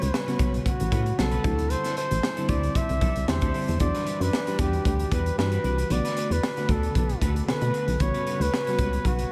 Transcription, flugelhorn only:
0.03 0.39 B4 medium
0.67 1.20 F#4 medium
1.19 1.72 A4 medium
1.71 1.97 C5 loud
1.98 2.51 C5 loud
2.49 2.78 D5 medium
2.76 3.30 E5 medium
3.29 3.80 C5 medium
3.81 4.24 D5 medium
4.22 4.61 B4 medium
4.60 4.86 G4 medium
4.86 5.14 G4 medium
5.12 5.38 B4 medium
5.39 5.93 B4 medium
5.92 6.34 D5 loud
6.32 6.72 B4 medium
6.71 6.96 A4 medium
6.98 7.21 A4 medium
7.50 8.03 B4 medium
8.01 8.44 C#5 loud
8.42 9.08 B4 loud
9.07 9.31 F#4 medium

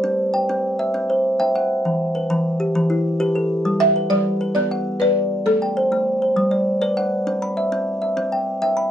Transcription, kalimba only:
0.00 0.34 C4 medium
0.00 0.19 C5 medium
0.34 0.79 G5 medium
0.49 0.79 C4 medium
0.79 1.25 E5 medium
0.94 1.25 C4 medium
1.10 1.55 C5 medium
1.40 1.70 E5 medium
1.40 1.85 G5 medium
1.55 2.00 F#5 medium
1.85 2.15 E3 medium
2.15 2.60 B4 medium
2.30 2.60 E3 medium
2.60 3.05 G4 medium
2.75 3.05 E3 medium
2.90 3.35 E4 medium
3.20 3.50 G4 medium
3.20 3.65 B4 medium
3.35 3.81 A4 medium
3.65 3.96 G3 medium
3.81 4.26 F#5 medium
3.96 4.40 B4 medium
4.11 4.41 G3 medium
4.41 4.71 B4 medium
4.56 4.86 B3 medium
4.71 5.16 F#5 medium
5.02 5.31 D5 medium
5.46 5.76 A3 medium
5.62 6.07 G5 medium
5.77 6.21 C5 medium
5.92 6.22 A3 medium
6.22 6.52 C5 medium
6.37 6.67 G3 medium
6.51 6.80 D5 medium
6.82 7.12 B4 medium
6.82 7.27 D5 medium
6.97 7.42 F#5 medium
7.27 7.57 C4 medium
7.42 7.87 B5 medium
7.57 8.01 E5 medium
7.72 8.02 C4 loud
8.02 8.47 E5 medium
8.17 8.47 C4 medium
8.32 8.61 G5 medium
8.62 8.90 E5 medium
8.62 8.90 G5 medium
8.77 8.90 B5 medium

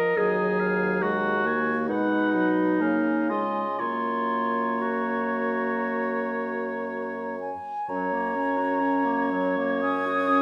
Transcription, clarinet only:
0.00 0.19 A#4 medium
0.17 1.04 G#4 medium
1.02 1.88 F#4 medium
1.88 3.31 D#4 medium
3.30 3.79 F4 medium
3.79 4.82 F4 medium
4.81 7.40 F#4 soft
7.90 8.14 F#3 soft
8.12 8.37 A#3 soft
8.35 8.59 C#4 soft
8.58 8.82 F#4 soft
8.81 9.06 C#4 soft
9.05 9.32 A#3 soft
9.31 9.59 F#3 soft
9.57 9.81 A#3 soft
9.82 10.08 C#4 soft
10.06 10.30 F#4 soft
10.29 10.42 C#4 soft

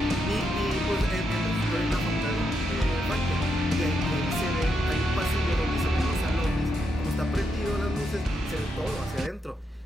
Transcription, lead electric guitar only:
0.00 0.11 D5 medium
0.11 0.39 D#4 medium
0.11 0.42 D#5 medium
0.40 0.69 F4 medium
0.40 0.68 F5 medium
0.72 1.00 D#4 medium
0.72 1.03 D#5 medium
1.03 1.58 E4 medium
1.03 1.64 E5 loud
1.60 1.89 D4 medium
1.60 1.89 D5 medium
1.90 2.55 E4 medium
1.90 2.35 E5 loud
2.35 2.55 D#5 loud
2.81 3.10 D#4 medium
2.81 3.11 D#5 loud
3.10 3.39 C4 medium
3.10 3.41 C5 medium
3.41 3.98 D4 medium
3.41 4.03 D5 medium
4.03 4.31 D#4 medium
4.03 4.31 D#5 loud
4.32 4.60 F4 medium
4.32 4.64 F5 loud
4.63 6.10 F#4 medium
4.63 6.11 F#5 loud

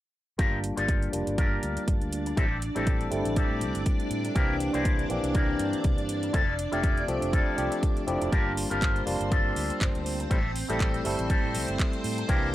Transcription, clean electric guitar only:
0.38 0.58 F4 loud
0.38 0.58 G4 medium
0.38 0.59 A#4 loud
0.77 1.07 F4 medium
0.77 1.08 G4 medium
0.77 1.08 A4 medium
1.37 1.82 F4 medium
1.37 1.82 G4 medium
1.37 1.83 A#4 medium
2.25 muted clean electric guitar stroke medium
2.36 2.56 C4 loud
2.36 2.57 G4 medium
2.36 2.57 A4 loud
2.75 3.06 C4 medium
2.75 3.06 G4 medium
2.75 3.07 A4 medium
3.36 3.80 C4 medium
3.36 3.81 G4 medium
3.36 3.81 A4 medium
4.24 muted clean electric guitar stroke medium
4.35 4.55 C4 loud
4.35 4.55 E4 medium
4.35 4.55 A#4 loud
4.73 5.04 C4 medium
4.73 5.04 E4 medium
4.73 5.05 C5 medium
5.34 5.79 C4 medium
5.34 5.79 E4 medium
5.34 5.79 A#4 medium
6.22 muted clean electric guitar stroke medium
6.33 6.53 E4 loud
6.33 6.53 F4 medium
6.33 6.54 A4 loud
6.72 7.02 E4 medium
6.72 7.03 F4 medium
6.72 7.03 A4 medium
7.32 7.77 E4 medium
7.32 7.77 F4 medium
7.32 7.78 A4 medium
8.21 muted clean electric guitar stroke medium
8.32 8.51 F4 loud
8.32 8.52 G4 medium
8.32 8.52 A#4 loud
8.70 9.01 F4 medium
8.70 9.01 G4 medium
8.70 9.02 A#4 medium
9.31 9.75 F4 medium
9.31 9.76 G4 medium
9.31 9.76 A4 medium
10.19 muted clean electric guitar stroke medium
10.30 10.50 C4 loud
10.30 10.50 G4 medium
10.30 10.50 A4 loud
10.69 10.99 C4 medium
10.69 11.00 G4 medium
10.69 11.00 A4 medium
11.29 11.74 C4 medium
11.29 11.74 G4 medium
11.29 11.74 A4 medium
12.17 muted clean electric guitar stroke medium
12.28 12.48 C4 loud
12.28 12.48 E4 loud
12.28 12.49 A#4 loud

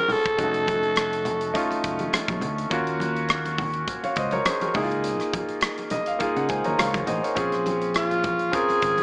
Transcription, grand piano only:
0.00 0.37 G#3 medium
0.00 0.40 C4 medium
0.00 0.38 C#4 medium
0.00 0.41 F4 medium
0.37 0.45 G#3 medium
0.37 1.22 C#4 medium
0.37 1.23 D#4 medium
0.37 1.23 F#4 medium
0.44 1.25 A3 medium
1.54 2.38 A3 medium
1.54 2.39 C#4 medium
1.54 2.39 D#4 medium
1.54 2.40 F4 medium
2.70 3.55 A#3 medium
2.70 3.55 C#4 medium
2.70 3.56 F4 medium
2.70 3.56 F#4 medium
4.04 4.17 C#5 soft
4.04 4.16 F5 medium
4.17 4.32 C5 medium
4.17 4.32 D#5 medium
4.32 4.45 A#4 medium
4.32 4.45 C#5 medium
4.46 4.61 G#4 soft
4.46 4.61 C5 medium
4.62 4.90 F#4 soft
4.62 4.89 A#4 medium
4.74 5.68 A#3 medium
4.74 5.69 D#4 medium
4.74 4.82 E4 medium
4.74 5.69 G#4 medium
4.82 5.72 F4 medium
5.91 6.06 D#5 medium
6.07 6.19 F5 medium
6.19 7.04 A#3 medium
6.19 7.04 D#4 medium
6.19 7.05 F4 medium
6.19 6.49 G#4 medium
6.19 6.35 F5 medium
6.37 6.49 F#5 medium
6.49 6.65 G#4 soft
6.49 6.65 C5 medium
6.49 6.64 G#5 medium
6.65 6.78 A#4 medium
6.65 6.78 C#5 medium
6.65 6.78 A#5 medium
6.79 7.07 C#5 medium
6.79 7.06 F5 medium
6.79 7.33 C#6 medium
7.07 7.23 C5 soft
7.07 7.22 D#5 medium
7.23 7.51 A#4 soft
7.23 7.51 C#5 medium
7.35 8.20 C4 medium
7.35 8.20 C#4 medium
7.35 8.21 F4 medium
7.35 8.21 G#4 medium
8.52 9.02 C4 medium
8.52 9.02 C#4 medium
8.52 9.02 F4 medium
8.52 9.02 A#4 medium

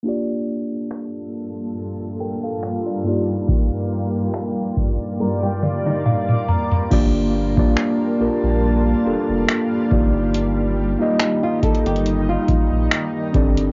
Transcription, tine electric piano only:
0.03 3.00 A#3 medium
0.03 3.01 D4 medium
0.03 2.16 F4 medium
0.07 2.17 G4 medium
0.07 2.18 D5 medium
2.20 2.42 A#4 medium
2.20 2.42 G5 medium
2.43 2.84 A4 medium
2.43 2.84 F5 medium
2.86 3.05 F4 medium
2.86 3.08 D5 medium
3.03 6.43 G2 medium
3.03 6.44 A#3 medium
3.03 6.44 D#4 medium
3.03 6.45 F4 medium
3.08 6.45 G4 medium
3.08 5.62 D5 medium
5.63 6.03 D5 medium
6.06 6.46 F5 medium
6.49 6.88 A#5 medium
6.91 7.32 A#3 loud
6.91 7.33 D4 loud
6.91 7.33 F4 medium
6.91 7.33 G4 loud
6.91 7.34 D5 loud
7.56 7.98 A#3 medium
7.56 7.98 D4 medium
7.56 7.99 F4 medium
7.56 7.99 G4 medium
7.56 7.99 D5 loud
8.19 8.75 A#3 medium
8.19 8.76 D4 medium
8.19 8.76 F4 medium
8.19 8.76 G4 medium
8.19 8.77 A#4 medium
9.04 9.88 A#3 medium
9.04 9.88 D4 medium
9.04 9.88 F4 medium
9.04 9.89 G4 medium
9.04 9.89 A4 medium
9.90 10.77 A#3 medium
9.90 10.77 D#4 medium
9.90 10.77 F4 medium
9.90 10.78 G4 medium
9.90 10.78 D5 medium
10.99 12.08 A#3 medium
10.99 12.08 D#4 medium
10.99 12.09 F4 medium
10.99 12.09 G4 medium
10.99 12.09 D#5 medium
13.33 13.72 C4 medium
13.33 13.72 D4 medium
13.33 13.72 G4 medium
13.33 13.72 A4 medium
13.33 13.72 D5 medium

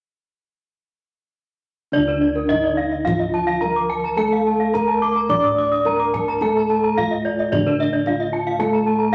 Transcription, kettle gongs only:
1.92 3.57 D4 medium
1.97 5.28 D2 medium
2.48 2.56 D#4 soft
3.61 3.69 D#4 soft
4.17 5.81 A4 medium
4.74 4.82 D#4 soft
5.29 6.93 A2 medium
5.85 5.93 D#4 soft
6.42 8.02 A4 medium
6.98 7.06 D#4 soft
7.53 9.08 A2 medium
8.07 8.15 D#4 soft
8.59 9.15 A4 medium

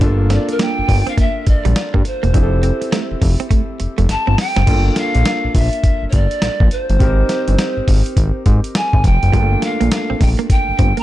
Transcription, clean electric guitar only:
0.01 0.11 D4 medium
0.30 0.40 C4 medium
0.49 muted clean electric guitar stroke soft
0.59 0.70 A#3 medium
0.88 muted clean electric guitar stroke soft
1.07 1.13 C4 medium
1.17 1.28 A#3 medium
1.47 muted clean electric guitar stroke soft
1.65 1.71 G3 medium
1.94 2.00 A#3 medium
2.05 muted clean electric guitar stroke soft
2.23 2.29 A#3 medium
2.34 2.44 D4 medium
2.63 2.73 C4 medium
2.81 muted clean electric guitar stroke soft
2.92 3.02 A3 medium
3.22 muted clean electric guitar stroke soft
3.40 3.46 C4 medium
3.51 3.61 A3 medium
3.80 muted clean electric guitar stroke soft
3.98 4.04 A3 medium
4.27 4.33 C4 medium
4.38 muted clean electric guitar stroke soft
4.56 4.62 C4 medium
9.33 9.44 G3 loud
9.62 muted clean electric guitar stroke soft
9.81 9.87 A#3 medium
10.10 10.16 C4 medium
10.21 muted clean electric guitar stroke soft
10.39 10.45 A#3 medium
10.50 muted clean electric guitar stroke soft
10.79 10.89 C4 medium
10.97 11.03 A#3 medium

